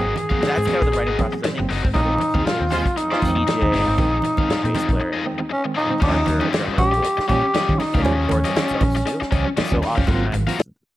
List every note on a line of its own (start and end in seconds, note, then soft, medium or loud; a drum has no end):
0.00 0.13 G#1 loud
0.00 0.12 C4 medium
0.00 0.12 F#4 medium
0.00 0.16 G#4 medium
0.00 0.12 A#4 medium
0.00 0.13 D#5 medium
0.16 0.32 G#2 medium
0.16 0.32 D#3 medium
0.16 1.66 G#4 medium
0.16 muted overdriven electric guitar stroke soft
0.16 closed hi-hat medium
0.16 muted conga soft
0.16 high conga medium
0.30 0.43 F#3 medium
0.30 0.43 A#3 medium
0.30 0.43 C4 medium
0.30 0.39 C4 medium
0.30 0.40 F#4 medium
0.30 0.41 A#4 medium
0.30 0.41 F5 medium
0.30 muted fingered electric bass stroke soft
0.30 kick medium
0.30 high conga medium
0.40 0.57 G#2 medium
0.40 0.57 D#3 medium
0.40 0.58 C4 medium
0.40 0.55 F#4 medium
0.40 0.55 A#4 medium
0.40 0.55 F5 medium
0.40 muted fingered electric bass stroke soft
0.40 snare loud
0.40 closed hi-hat medium
0.40 muted conga soft
0.40 high conga medium
0.55 0.66 G#2 medium
0.55 muted overdriven electric guitar stroke soft
0.55 closed hi-hat medium
0.66 0.82 F#3 medium
0.66 0.81 A#3 medium
0.66 0.80 C4 medium
0.66 0.81 C4 medium
0.66 0.80 F#4 medium
0.66 0.80 A#4 medium
0.66 0.79 D#5 medium
0.66 closed hi-hat medium
0.66 muted conga soft
0.66 high conga medium
0.66 low conga medium
0.81 0.94 A#1 medium
0.81 0.87 A#3 soft
0.81 0.87 C4 soft
0.81 muted overdriven electric guitar stroke soft
0.81 kick medium
0.81 closed hi-hat soft
0.93 1.15 G#1 medium
0.93 muted overdriven electric guitar stroke soft
0.93 closed hi-hat medium
0.93 muted conga soft
1.07 1.18 C4 medium
1.07 1.18 F#4 medium
1.07 1.18 A#4 medium
1.07 1.19 D#5 medium
1.18 1.33 F#3 loud
1.18 1.33 A#3 medium
1.18 1.34 C4 loud
1.18 muted overdriven electric guitar stroke soft
1.18 kick medium
1.18 closed hi-hat medium
1.18 muted conga soft
1.18 high conga medium
1.33 muted overdriven electric guitar stroke soft
1.44 1.59 G#2 medium
1.44 1.59 D#3 medium
1.44 muted overdriven electric guitar stroke soft
1.44 snare loud
1.44 closed hi-hat loud
1.44 muted conga soft
1.44 high conga medium
1.58 1.68 F#1 medium
1.58 1.70 F#3 medium
1.58 1.69 A#3 medium
1.58 1.68 C4 medium
1.58 muted overdriven electric guitar stroke soft
1.69 1.82 F#1 medium
1.69 1.76 A#3 soft
1.69 1.86 C4 medium
1.69 1.76 C4 soft
1.69 1.84 F#4 medium
1.69 1.83 A#4 medium
1.69 1.82 D#5 loud
1.69 snare soft
1.69 open hi-hat medium
1.84 1.94 G#1 medium
1.84 muted overdriven electric guitar stroke soft
1.84 kick loud
1.94 2.16 A#1 loud
1.94 2.10 D#3 medium
1.94 2.10 G#3 medium
1.94 2.11 C4 loud
1.94 2.10 C4 loud
1.94 2.47 D#4 loud
1.94 2.12 F4 medium
1.94 2.12 G#4 medium
1.94 2.12 D#5 medium
1.94 kick loud
1.94 closed hi-hat medium
1.94 low conga medium
2.18 2.36 A#2 medium
2.18 muted overdriven electric guitar stroke soft
2.18 closed hi-hat medium
2.18 high conga medium
2.34 2.44 D#2 medium
2.34 2.46 D#3 medium
2.34 2.47 G#3 medium
2.34 2.47 C4 medium
2.34 2.44 C4 medium
2.34 2.45 F4 medium
2.34 2.45 G#4 medium
2.34 2.45 F5 medium
2.34 kick loud
2.34 high conga medium
2.45 2.61 A#2 medium
2.45 2.62 C4 medium
2.45 2.98 F4 medium
2.45 2.60 F4 medium
2.45 2.60 G#4 medium
2.45 2.60 F5 medium
2.45 muted fingered electric bass stroke soft
2.45 snare loud
2.45 closed hi-hat medium
2.45 high conga medium
2.60 2.81 D#2 medium
2.60 muted overdriven electric guitar stroke medium
2.71 2.86 D#3 medium
2.71 2.81 G#3 medium
2.71 2.85 G#3 medium
2.71 2.84 C4 medium
2.71 2.81 F4 medium
2.71 2.85 F4 medium
2.71 2.85 G#4 medium
2.71 2.81 C5 loud
2.71 2.85 D#5 medium
2.71 closed hi-hat medium
2.71 muted conga soft
2.71 high conga medium
2.71 low conga medium
2.86 2.90 G#3 soft
2.86 2.90 C4 soft
2.86 muted overdriven electric guitar stroke soft
2.86 kick medium
2.86 closed hi-hat medium
2.96 5.51 D#4 loud
2.96 muted overdriven electric guitar stroke soft
2.96 closed hi-hat medium
2.96 muted conga soft
3.10 3.27 G#3 medium
3.10 3.21 C4 medium
3.10 3.27 F4 medium
3.10 3.22 F4 medium
3.10 3.22 G#4 medium
3.10 3.27 C5 loud
3.10 3.23 D#5 medium
3.10 snare soft
3.22 3.43 F2 medium
3.22 3.37 D#3 medium
3.22 3.37 G#3 medium
3.22 3.37 C4 loud
3.22 muted overdriven electric guitar stroke soft
3.22 kick medium
3.22 closed hi-hat medium
3.22 muted conga soft
3.22 high conga medium
3.36 muted overdriven electric guitar stroke medium
3.47 muted overdriven electric guitar stroke soft
3.47 snare loud
3.47 closed hi-hat medium
3.47 muted conga soft
3.47 high conga medium
3.61 3.71 D#2 medium
3.61 3.73 D#3 medium
3.61 3.73 G#3 medium
3.61 3.74 C4 medium
3.61 muted overdriven electric guitar stroke soft
3.61 kick medium
3.73 3.85 G1 medium
3.73 3.88 A#2 medium
3.73 3.94 C4 medium
3.73 3.88 F4 loud
3.73 3.87 G#4 medium
3.73 3.86 D#5 medium
3.73 snare soft
3.73 open hi-hat medium
3.87 3.97 G#1 loud
3.87 3.97 D#3 medium
3.87 3.98 G#3 medium
3.87 3.98 C4 medium
3.87 muted overdriven electric guitar stroke soft
3.98 4.19 A#1 loud
3.98 4.13 D#3 medium
3.98 4.13 G#3 medium
3.98 4.15 C4 medium
3.98 4.14 C4 medium
3.98 4.15 F4 medium
3.98 4.15 G#4 medium
3.98 4.16 D#5 medium
3.98 kick loud
3.98 closed hi-hat medium
3.98 low conga medium
4.22 4.39 A#2 medium
4.22 muted overdriven electric guitar stroke soft
4.22 closed hi-hat medium
4.22 high conga medium
4.37 4.50 D#3 medium
4.37 4.50 G#3 medium
4.37 4.50 C4 medium
4.37 4.48 C4 medium
4.37 4.49 F4 medium
4.37 4.49 G#4 medium
4.37 4.49 F5 medium
4.37 muted fingered electric bass stroke soft
4.37 kick loud
4.37 high conga medium
4.50 4.64 A#2 medium
4.50 4.66 C4 medium
4.50 4.65 F4 medium
4.50 4.64 G#4 medium
4.50 4.64 F5 medium
4.50 muted fingered electric bass stroke soft
4.50 snare loud
4.50 closed hi-hat medium
4.50 high conga medium
4.64 4.73 A#2 medium
4.64 muted overdriven electric guitar stroke soft
4.64 closed hi-hat medium
4.75 4.89 D#3 medium
4.75 4.88 G#3 medium
4.75 4.88 C4 medium
4.75 4.88 F4 medium
4.75 4.89 G#4 medium
4.75 4.88 D#5 medium
4.75 closed hi-hat medium
4.75 muted conga soft
4.75 high conga medium
4.75 low conga medium
4.89 4.98 A#1 medium
4.89 4.94 G#3 soft
4.89 4.94 C4 soft
4.89 muted overdriven electric guitar stroke soft
4.89 kick medium
4.89 closed hi-hat soft
5.00 muted overdriven electric guitar stroke soft
5.13 5.23 C4 medium
5.13 5.24 F4 medium
5.13 5.24 G#4 medium
5.13 5.25 D#5 medium
5.25 5.40 D#3 medium
5.25 5.40 G#3 medium
5.25 5.41 C4 loud
5.25 muted overdriven electric guitar stroke soft
5.39 muted overdriven electric guitar stroke soft
5.50 5.63 C#4 medium
5.50 muted overdriven electric guitar stroke soft
5.64 5.77 D#3 medium
5.64 5.77 G#3 medium
5.64 5.77 C4 medium
5.64 muted overdriven electric guitar stroke soft
5.75 5.91 A#2 medium
5.75 5.92 C4 medium
5.75 6.00 D#4 medium
5.75 5.90 F4 medium
5.75 5.89 G#4 medium
5.75 5.89 D#5 medium
5.90 6.02 D#3 medium
5.90 6.02 G#3 medium
5.90 6.02 C4 medium
5.90 muted overdriven electric guitar stroke soft
6.00 6.23 D#2 loud
6.00 6.17 F3 medium
6.00 6.17 G3 medium
6.00 6.17 C#4 medium
6.00 6.17 C#4 loud
6.00 6.49 D#4 medium
6.00 6.18 F4 medium
6.00 6.18 G4 medium
6.00 6.18 D#5 loud
6.00 kick loud
6.00 crash loud
6.00 low conga medium
6.26 6.39 D#2 loud
6.26 6.42 D#3 medium
6.26 muted overdriven electric guitar stroke soft
6.26 closed hi-hat medium
6.26 muted conga soft
6.26 high conga medium
6.40 6.53 F3 medium
6.40 6.53 G3 medium
6.40 6.54 C#4 medium
6.40 6.50 C#4 medium
6.40 6.51 F4 medium
6.40 6.52 G4 medium
6.40 6.51 D#5 medium
6.40 high conga medium
6.52 6.67 D#3 medium
6.52 6.76 C#4 medium
6.52 6.76 F4 medium
6.52 6.76 G4 medium
6.52 6.77 D#5 medium
6.52 snare loud
6.52 closed hi-hat loud
6.52 muted conga soft
6.52 high conga medium
6.68 muted fingered electric bass stroke medium
6.77 6.99 A#1 medium
6.77 6.92 F3 medium
6.77 6.91 G3 medium
6.77 6.92 C#4 medium
6.77 7.25 G4 loud
6.77 muted overdriven electric guitar stroke soft
6.77 kick medium
6.77 closed hi-hat medium
6.77 muted conga soft
6.77 high conga loud
6.77 low conga medium
6.92 muted overdriven electric guitar stroke soft
6.92 closed hi-hat medium
7.03 muted overdriven electric guitar stroke soft
7.03 closed hi-hat medium
7.17 muted overdriven electric guitar stroke medium
7.17 muted fingered electric bass stroke medium
7.17 snare soft
7.28 7.41 A#2 loud
7.28 7.43 F3 medium
7.28 7.44 G3 medium
7.28 7.45 C#4 loud
7.28 7.44 C#4 loud
7.28 7.43 F4 medium
7.28 7.80 G4 loud
7.28 7.42 G4 loud
7.28 7.41 D#5 medium
7.28 kick medium
7.28 closed hi-hat medium
7.28 high conga medium
7.43 muted overdriven electric guitar stroke soft
7.54 7.70 C#4 medium
7.54 7.71 F4 medium
7.54 7.71 G4 medium
7.54 7.71 D#5 medium
7.54 snare loud
7.54 closed hi-hat medium
7.54 muted conga soft
7.54 high conga medium
7.69 7.78 D#3 loud
7.69 7.80 F3 medium
7.69 7.80 G3 medium
7.69 7.81 C#4 medium
7.69 kick medium
7.78 7.94 D#3 medium
7.78 8.05 D#4 medium
7.78 muted overdriven electric guitar stroke soft
7.78 snare soft
7.78 open hi-hat medium
7.78 muted conga soft
7.93 8.05 C#2 loud
7.93 8.04 F3 medium
7.93 8.04 G3 medium
7.93 8.04 C#4 medium
7.93 8.04 C#4 soft
7.93 8.05 F4 medium
7.93 8.05 G4 medium
7.93 8.04 F5 medium
7.93 kick loud
8.04 8.26 D#2 loud
8.04 8.19 F3 medium
8.04 8.19 G3 medium
8.04 9.57 C#4 medium
8.04 8.20 C#4 loud
8.04 8.26 C#4 medium
8.04 8.26 F4 loud
8.04 8.26 G4 medium
8.04 8.27 D#5 loud
8.04 closed hi-hat medium
8.04 muted conga soft
8.04 low conga medium
8.29 8.42 D#2 loud
8.29 8.45 D#3 medium
8.29 muted overdriven electric guitar stroke soft
8.29 closed hi-hat medium
8.29 muted conga soft
8.29 high conga medium
8.44 8.56 F3 medium
8.44 8.56 G3 medium
8.44 8.56 C#4 medium
8.44 8.54 C#4 medium
8.44 8.55 F4 medium
8.44 8.55 G4 medium
8.44 8.55 D#5 medium
8.44 closed hi-hat medium
8.44 high conga medium
8.55 8.70 D#3 medium
8.55 8.79 C#4 medium
8.55 8.79 F4 medium
8.55 8.80 G4 loud
8.55 8.80 D#5 medium
8.55 snare loud
8.55 closed hi-hat loud
8.55 muted conga soft
8.55 high conga medium
8.71 muted fingered electric bass stroke soft
8.81 9.02 A#1 medium
8.81 8.96 F3 medium
8.81 8.94 G3 medium
8.81 8.94 C#4 medium
8.81 muted overdriven electric guitar stroke soft
8.81 kick medium
8.81 closed hi-hat medium
8.81 muted conga soft
8.81 high conga medium
8.81 low conga medium
8.95 9.00 G3 soft
8.95 9.00 C#4 soft
8.95 muted overdriven electric guitar stroke soft
8.95 closed hi-hat medium
9.06 muted overdriven electric guitar stroke soft
9.06 closed hi-hat medium
9.20 muted overdriven electric guitar stroke soft
9.20 muted fingered electric bass stroke soft
9.20 snare soft
9.31 9.44 C#2 medium
9.31 9.46 F3 loud
9.31 9.46 G3 medium
9.31 9.48 C#4 loud
9.31 9.46 C#4 loud
9.31 9.46 F4 medium
9.31 9.45 G4 medium
9.31 9.44 D#5 medium
9.31 kick medium
9.31 closed hi-hat medium
9.31 high conga medium
9.46 muted overdriven electric guitar stroke medium
9.57 9.73 C#4 medium
9.57 9.74 F4 medium
9.57 9.74 G4 medium
9.57 9.74 D#5 medium
9.57 muted fingered electric bass stroke soft
9.57 snare loud
9.57 closed hi-hat loud
9.57 muted conga soft
9.57 high conga medium
9.71 9.81 D#2 medium
9.71 9.83 F3 medium
9.71 9.83 G3 medium
9.71 9.83 C#4 medium
9.71 kick medium
9.82 9.97 D#3 medium
9.82 muted overdriven electric guitar stroke soft
9.82 snare soft
9.82 open hi-hat medium
9.82 muted conga soft
9.96 10.07 G1 medium
9.96 10.09 F3 medium
9.96 10.09 G3 medium
9.96 10.09 C#4 medium
9.96 10.06 C#4 medium
9.96 10.07 F4 medium
9.96 10.07 G4 medium
9.96 10.06 F5 medium
9.96 kick loud
10.07 10.29 G#1 loud
10.07 10.22 F#3 medium
10.07 10.22 A#3 medium
10.07 10.24 C4 medium
10.07 10.23 C4 medium
10.07 10.23 F4 loud
10.07 10.24 F#4 medium
10.07 10.24 A#4 medium
10.07 10.24 F5 medium
10.07 kick loud
10.07 closed hi-hat medium
10.07 low conga medium
10.32 10.45 G#1 loud
10.32 10.48 G#2 medium
10.32 10.48 D#3 medium
10.32 muted overdriven electric guitar stroke soft
10.32 closed hi-hat medium
10.32 high conga medium
10.47 10.59 F#3 medium
10.47 10.59 A#3 medium
10.47 10.59 C4 medium
10.47 10.57 C4 soft
10.47 10.59 F4 medium
10.47 10.58 F#4 medium
10.47 10.58 A#4 medium
10.47 10.58 F5 medium
10.47 closed hi-hat medium
10.47 high conga medium
10.58 10.62 G#2 medium
10.58 10.62 D#3 medium
10.58 10.62 C4 medium